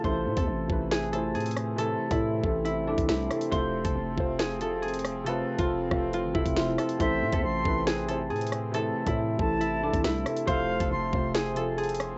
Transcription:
Already playing: F4 A4
0.02 A1 C3 E3 A3 C4 E4 C5, kick, closed hi-hat
0.07 A4
0.26 A2
0.37 E2 A4, kick, closed hi-hat
0.48 A1
0.68 A1 C3 E3 A3 E4, kick
0.72 B4
0.91 G#4, snare, closed hi-hat
1.11 C3 E3 A3 E4 A4, closed hi-hat
1.15 C5
1.34 A2 G#4, closed hi-hat
1.40 closed hi-hat
1.46 closed hi-hat
1.51 closed hi-hat
1.57 cross-stick, closed hi-hat
1.76 C3 E3 A3 E4 A4, closed hi-hat
1.81 A4
2.09 A2 C3 E3 A3 E4, kick, closed hi-hat
2.13 A4
2.41 A1 C3 E3 A3 E4, kick
2.46 A4
2.65 E4, closed hi-hat
2.85 C3 E3 A3 D4 E4
2.89 A4
2.98 G#1, kick, closed hi-hat
3.08 C2 E4, snare, closed hi-hat
3.28 C3 E3 A3 E4, cross-stick, closed hi-hat
3.33 A4
3.41 closed hi-hat
3.50 F1 C3 F3 A3 F4 C5, kick, closed hi-hat
3.54 A4
3.84 F1 A4, kick, closed hi-hat
3.96 F1
4.15 F1 C3 F3 A3 F4, kick
4.20 C5
4.39 G#4, snare, closed hi-hat
4.59 C3 F3 A3 F4 A4, closed hi-hat
4.63 A4
4.82 G#4, closed hi-hat
4.88 closed hi-hat
4.94 closed hi-hat
4.99 closed hi-hat
5.04 cross-stick, closed hi-hat
5.24 C3 F3 A3 F4 A4, closed hi-hat
5.28 B4
5.57 F1 C3 F3 A3 F4, kick, closed hi-hat
5.61 A4
5.89 F1 C3 F3 A3 F4, kick, cross-stick
5.94 A4
6.13 F4, closed hi-hat
6.24 G#1
6.33 F1 C3 F3 A3 E4 F4, kick
6.37 A4
6.46 F1, kick, closed hi-hat
6.57 F1 F4, snare, closed hi-hat
6.76 C3 F3 A3 F4 A4, cross-stick, closed hi-hat
6.81 A4
6.89 closed hi-hat
6.98 A1 C3 E3 A3 E4 C5 E5, kick, closed hi-hat
7.02 A4
7.22 A2
7.32 E2 A4, kick, closed hi-hat
7.43 A1 C6
7.63 A1 C3 E3 A3 E4, kick
7.68 B4
7.87 G#4, snare, closed hi-hat
8.07 C3 E3 A3 E4 A4, closed hi-hat
8.11 C5
8.30 A2 G#4, closed hi-hat
8.36 closed hi-hat
8.41 closed hi-hat
8.47 closed hi-hat
8.52 cross-stick, closed hi-hat
8.72 C3 E3 A3 E4 A4, closed hi-hat
8.76 A4
9.04 A2 C3 E3 A3 E4, kick, closed hi-hat
9.09 A4
9.37 A1 C3 E3 A3 E4 A5, kick
9.41 A4
9.60 E4, closed hi-hat
9.80 C3 E3 A3 D4 E4
9.85 A4
9.93 G#1, kick, closed hi-hat
10.04 C2 E4, snare, closed hi-hat
10.24 C3 E3 A3 E4, cross-stick, closed hi-hat
10.28 A4
10.37 closed hi-hat
10.46 F1 C3 F3 A3 C4 F4 C5 F5, kick, closed hi-hat
10.50 A4
10.80 F1 A4, kick, closed hi-hat
10.91 F1 C6
11.11 F1 C3 F3 A3 F4, kick
11.15 C5
11.34 G#4, snare, closed hi-hat
11.54 C3 F3 A3 F4 A4, closed hi-hat
11.59 A4
11.78 G#4, closed hi-hat
11.84 closed hi-hat
11.89 closed hi-hat
11.95 closed hi-hat
12.00 cross-stick, closed hi-hat

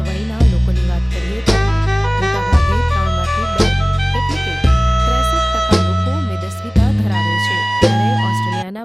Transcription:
Already playing: D2
0.05 ride
0.40 B1, kick, ride
0.75 ride
1.10 ride
1.46 G#1, snare, ride
1.53 G4
1.70 E4
1.81 ride
1.86 G4
2.07 B4
2.17 ride
2.22 G4
2.40 B4
2.52 E1, kick, ride
2.57 D5
2.73 B4
2.88 D5, ride
3.08 E5
3.23 D5, ride
3.44 E5
3.58 F#1, snare, ride
3.64 G5
3.81 E5
3.93 ride
3.99 G5
4.16 B5
4.28 snare, ride
4.35 G5
4.64 B1, kick, ride
4.69 E5
4.99 ride
5.35 ride
5.71 F#2, snare, ride
6.05 ride
6.40 ride
6.76 G#2, kick, ride
7.11 B5, ride
7.46 ride
7.81 A2, snare, ride
7.86 G#5
8.16 B5, ride
8.52 G#5, ride

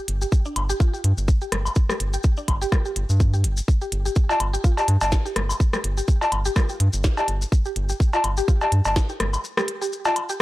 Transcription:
0.08 G1, closed hi-hat
0.22 G4, maracas
0.32 kick, maracas
0.45 D4, maracas
0.56 G1, closed hi-hat, low woodblock
0.69 G4, maracas
0.80 F4, kick, maracas
0.93 G4, maracas
1.04 G2, closed hi-hat
1.17 G1, maracas
1.28 kick, maracas
1.41 G4, maracas
1.52 G1, cross-stick, closed hi-hat
1.65 low woodblock, maracas
1.75 kick, maracas
1.89 G4, cross-stick, maracas
2.00 G1, closed hi-hat
2.13 G4, maracas
2.23 kick, maracas
2.37 D4, maracas
2.48 G1, kick, closed hi-hat, low woodblock
2.62 G4, maracas
2.72 F4, kick, cross-stick, maracas
2.85 G4, maracas
2.96 G1, closed hi-hat
3.09 G2, maracas
3.20 kick, maracas
3.33 G4, maracas
3.44 G1, closed hi-hat
3.57 maracas
3.68 kick, maracas
3.81 G4, maracas
3.92 G1, closed hi-hat
4.05 G4, maracas
4.16 kick, maracas
4.29 F4, cowbell, maracas
4.40 G1, closed hi-hat, low woodblock
4.53 G4, maracas
4.64 F4, kick, maracas
4.77 G4, cowbell, maracas
4.88 G2, closed hi-hat
5.01 G1, cowbell, maracas
5.12 kick, snare, maracas
5.25 G4, maracas
5.36 G1, cross-stick, closed hi-hat
5.49 low woodblock, maracas
5.60 kick, maracas
5.73 G4, cross-stick, maracas
5.84 G1, closed hi-hat
5.97 G4, maracas
6.08 kick, maracas
6.21 F4, cowbell, maracas
6.32 G1, closed hi-hat, low woodblock
6.45 G4, maracas
6.56 F4, kick, cross-stick, maracas
6.69 G4, maracas
6.80 G2, closed hi-hat
6.93 G1, maracas
7.04 kick, snare, maracas
7.17 G4, cowbell, maracas
7.28 G1, closed hi-hat
7.42 maracas
7.52 kick, maracas
7.65 G4, maracas
7.76 G1, closed hi-hat
7.89 G4, maracas
8.00 kick, maracas
8.13 F4, cowbell, maracas
8.24 G1, closed hi-hat, low woodblock
8.37 G4, maracas
8.48 F4, kick, maracas
8.61 G4, cowbell, maracas
8.72 G2, closed hi-hat
8.85 G1, cowbell, maracas
8.96 kick, snare, maracas
9.09 G4, maracas
9.20 G1, cross-stick, closed hi-hat
9.33 low woodblock, maracas
9.44 maracas
9.57 G4, cross-stick, maracas
9.68 closed hi-hat
9.81 G4, maracas
9.93 maracas
10.05 F4, cowbell, maracas
10.16 closed hi-hat, low woodblock
10.29 G4, maracas

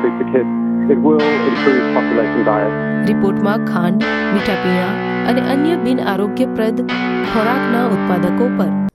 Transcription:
Already playing: A#2 F3 A#3
1.20 A#2 F3 A#3
1.55 D3 A3 D4
4.01 D3 A3 D4
4.37 B2 F#3 B3
6.89 B2 F#3 B3
7.24 G2 D3 G3

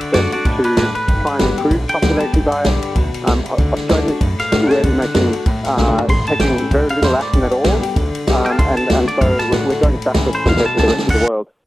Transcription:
Already playing: D3
0.00 F#4 D5, muted upright bass stroke, ride
0.13 F#2 D3 A3 D4 F#4 D5, snare, ride
0.32 D4 F#4 D5, muted upright bass stroke, ride
0.45 A2 B2 D4 B4, kick, ride
0.64 D4 B4, muted upright bass stroke, ride
0.77 A2 D4 B4, snare, ride
0.95 B4, muted upright bass stroke, ride
1.08 G1 G2, kick, ride
1.27 ride
1.39 G1 D3 G3 B3 G4, snare, ride
1.58 B3 G4, muted upright bass stroke, ride
1.71 B1 D3, kick, ride
1.89 G5, muted upright bass stroke, ride
2.02 D2 D3 G3 B3 G4, snare, ride
2.19 B3 G4 A5, muted upright bass stroke, ride
2.33 G1 G2 G5, kick, ride
2.52 muted upright bass stroke, ride
2.64 B1 D3 G3 B3 G4, snare, ride
2.82 muted upright bass stroke, ride
2.96 D2 B2, kick, ride
3.14 ride
3.27 C2 C3, snare, ride
3.46 ride
3.58 D2 D3, kick, ride
3.76 muted upright bass stroke, snare, ride
3.89 D2 D3 A3 D4 F#4, snare, ride
4.07 D4 F#4, muted upright bass stroke, ride
4.21 F#2 A2, kick, ride
4.39 F5, muted upright bass stroke, snare, ride
4.52 A2 D3 A3 D4 F#4, snare, ride
4.71 A5, muted upright bass stroke, snare, ride
4.83 D2 D3 F#5, kick, ride
5.02 muted upright bass stroke, snare, ride
5.15 F#2 D3 A3 D4 F#4, snare, ride
5.33 D4 F#4, ride
5.46 A2, kick, ride
5.64 muted upright bass stroke, snare, ride
5.77 B1 D3 A3 D4 F#4, snare
5.88 mid tom
5.96 D4 F#4, floor tom
6.09 A1 A2 C6, kick, ride, splash
6.27 A5, ride
6.39 A1 E3 A3 C#4 E4 G5, snare, ride
6.58 C#4 E4, muted upright bass stroke, ride
6.71 C#2 B2, kick, ride
6.89 F5, ride
7.02 E2 A2 C5, snare, ride
7.21 D5, snare, ride
7.33 G1 G2, kick, ride
7.51 muted upright bass stroke, ride
7.64 B1 D3 G3 B3 G4, snare, ride
7.82 B3 G4, ride
7.96 D2 D3, kick, ride
8.15 ride
8.27 C2 D3 G3 B3 G4, snare, ride
8.45 B3 G4 F5 A5, ride
8.58 D2 D3 A5 C6, kick, ride
8.77 A5, muted upright bass stroke, ride
8.90 D2 D3 A3 D4 F#4, snare, ride
9.08 D4 F#4 D5, muted upright bass stroke, ride
9.21 F#2 A2 F5, kick, ride
9.39 A5, muted upright bass stroke, snare, ride
9.52 A2 D3 A3 D4 F#4 F#5, snare, ride
9.70 muted upright bass stroke, snare, ride
9.83 A1 A2, kick, ride
10.02 muted upright bass stroke, ride
10.14 C#2 E3 A3 C#4 E4, snare, ride
10.33 C5, ride
10.46 E2 B2 F5, kick, snare
10.56 snare
10.65 A5, muted upright bass stroke
10.77 C#2 C#3 A5, snare
10.88 snare
10.98 snare
11.09 D2 D3 F#5, kick, crash

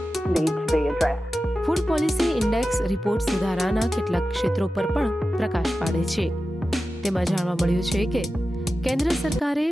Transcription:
Already playing: D#2 G#4
0.15 F#4, closed hi-hat
0.25 D#2
0.36 D#3, closed hi-hat
0.47 G#4, closed hi-hat
0.68 A#1 A#4, closed hi-hat
0.90 G#1 B4
1.01 A#1, closed hi-hat
1.33 A#2 A#4, closed hi-hat
1.44 A#1
1.56 G#4
1.66 F2
1.76 A#1, closed hi-hat
1.87 F#4
1.98 D3, closed hi-hat
2.09 A#1, closed hi-hat
2.20 G#4, snare, closed hi-hat
2.41 G#1 A#4, closed hi-hat
2.63 B4, closed hi-hat
2.74 G#1
2.95 B2
3.06 A#4
3.17 G#1
3.28 G#4, snare, closed hi-hat
3.60 F#4, closed hi-hat
3.71 G#1
3.81 D#2, closed hi-hat
3.92 G#4, closed hi-hat
4.03 G#2
4.14 B1 A#4
4.36 B4
4.46 F#2
4.79 D#3 A#4
4.89 B1
5.00 G#4
5.11 D#2
5.22 F#2
5.33 F#4
5.54 B1
5.64 G#4, snare
5.76 D2
5.83 D#2 D#3 F#3 A#3, closed hi-hat
5.88 F4 A#4
6.08 closed hi-hat
6.19 D#2
6.62 D#2
6.73 snare, closed hi-hat
7.05 closed hi-hat
7.16 D#2
7.27 D#3, closed hi-hat
7.38 closed hi-hat
7.56 A#1 D#3 F3 A#3, closed hi-hat
7.61 F4 A#4
7.81 G#1
7.92 A#1, closed hi-hat
8.24 A#2, closed hi-hat
8.35 A#1
8.56 F2
8.67 A#1, closed hi-hat
8.89 D3, closed hi-hat
8.99 A#1, closed hi-hat
9.09 D#3 F3 A#3 F4 A#4, snare, closed hi-hat
9.28 G#1 D#3 G#3 B3, closed hi-hat
9.33 F#4 B4

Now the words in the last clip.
need to be addressed. Food policy index report સુધારાના કેટલાક ક્ષેત્રો પર પણ પ્રકાશ પાડે છે તેમાં જાણવા મળ્યું છે કે કેન્દ્ર સરકારે